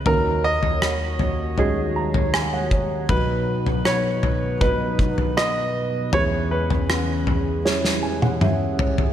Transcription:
<<
  \new Staff \with { instrumentName = "Grand piano" } { \time 4/4 \key b \major \tempo 4 = 79 ais'8 dis''2 r4. | b'4 cis''4 b'4 dis''4 | cis''8 b'2 r4. | }
  \new Staff \with { instrumentName = "Upright piano" } { \time 4/4 \key b \major << { r2 r8 ais''8 gis''16 fis''16 cis''8 | r1 | r2 r8 gis''16 fis''16 e''8 cis''8 | } \\ { <cis' dis' fis' ais'>2 <cis' dis' fis' gis'>2 | <b dis' fis' b'>2 <b dis' fis' b'>2 | <cis' e' gis' b'>2 <cis' e' gis' cis''>2 | } >> }
  \new Staff \with { instrumentName = "Upright piano" } { \clef bass \time 4/4 \key b \major <dis, dis>1 | <b,, b,>1 | <e, e>1 | }
  \new Staff \with { instrumentName = "Analog synth pad" } { \time 4/4 \key b \major <dis, dis fis' cis''>1 | <b, fis dis' b'>1 | <e, e cis' gis'>1 | }
  \new DrumStaff \with { instrumentName = "Drums" } \drummode { \time 4/4 tomfh8. tomfh16 ss8 tomfh8 tomfh8. tomfh16 ss8 bd8 | <bd tomfh>8. tomfh16 ss8 tomfh8 <bd tomfh>8 bd16 tomfh16 ss4 | tomfh8. tomfh16 ss8 tomfh8 sn16 sn8 tommh16 toml8 tomfh16 tomfh16 | }
>>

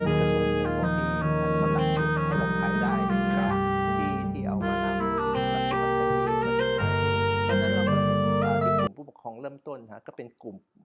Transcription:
<<
  \new Staff \with { instrumentName = "Cor anglais" } { \time 6/8 \key bes \minor \tempo 4. = 53 aes'8. f'16 ees'8 des'8. c'16 ees'16 des'16 | ees'8. g'16 f'8 g'4~ g'16 r16 | f'8 fes'16 d'16 c'8 g'8. a'16 bes'16 c''16 | \key g \dorian bes'4 c''8 d''8. f''16 e''16 d''16 | }
  \new Staff \with { instrumentName = "Harp" } { \clef bass \time 6/8 \key bes \minor <ees,, ees,>8 aes8 f8 ees8 aes8 f8 | c,8 a8 g8 g,8 a8 g8 | c,8 bes8 c8 bes8 c8 bes8 | \key g \dorian <g,, g,>8 bes8 g8 d8 bes8 g8 | }
>>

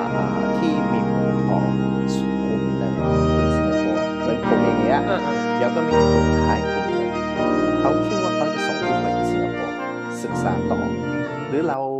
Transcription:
<<
  \new Staff \with { instrumentName = "Trumpet section" } { \time 4/4 \key ees \lydian \tempo 4 = 82 bes'2. r4 | ees''4 \tuplet 3/2 { ees''8 ees''8 ees''8 } bes'4 bes'4 | bes''4 \tuplet 3/2 { g''8 f''8 ees''8 } ees''4 \tuplet 3/2 { ees''8. ees''16 g''8 } | f''4 \tuplet 3/2 { d''8 c''8 bes'8 } bes'4 \tuplet 3/2 { d''8 a'8 bes'8 } | }
  \new Staff \with { instrumentName = "French horn section" } { \time 4/4 \key ees \lydian bes2. r4 | ees'4 \tuplet 3/2 { ees'8 ees'8 ees'8 } bes4 bes4 | bes'4 \tuplet 3/2 { g'8 f'8 ees'8 } ees'4 \tuplet 3/2 { ees'8. ees'16 g'8 } | f'4 \tuplet 3/2 { d'8 c'8 bes8 } bes4 \tuplet 3/2 { d'8 a8 bes8 } | }
  \new Staff \with { instrumentName = "Pipe organ" } { \time 4/4 \key ees \lydian << { <c bes'>1 | <bes, bes'>1 | <bes, bes'>1~ | <bes, bes'>1 | } \\ { <aes ees'>1 | <g ees'>1 | <g ees'>1 | <f d'>1 | } >> }
  \new Staff \with { instrumentName = "Trombone section" } { \clef bass \time 4/4 \key ees \lydian <ees aes>1 | <ees g>8 r4. <ees g>8 r4. | <ees g>8 r4. <ees g>8 r4. | <d f>8 r4. <d f>8 r4. | }
  \new Staff \with { instrumentName = "Tuba" } { \clef bass \time 4/4 \key ees \lydian c,1 | ees,4 r4 bes,,4 r4 | ees,4 r4 bes,,4 r4 | bes,,4 r4 f,,4 r4 | }
>>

